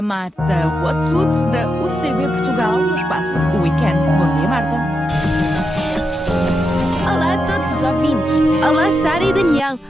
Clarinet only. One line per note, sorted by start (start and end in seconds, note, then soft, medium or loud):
0.39 1.18 A#4 soft
1.16 1.91 C5 soft
1.89 2.64 A#4 soft
2.63 3.35 D#5 soft
3.35 4.09 C#5 soft
4.08 4.42 F#5 soft
4.43 5.56 F5 soft
5.54 5.92 D#5 soft
5.90 6.27 C#5 soft
6.27 6.74 C5 soft
7.00 7.39 D#5 soft
7.38 7.74 F5 soft
7.72 8.10 D#5 soft
8.11 8.47 C#5 soft
8.45 8.85 C5 soft
8.83 9.60 A#4 soft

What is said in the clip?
Marta Watsud, da UCB Portugal, no espaço Weekend. Bom dia, Marta. Olá a todos os ouvintes. Olá Sara e Daniel.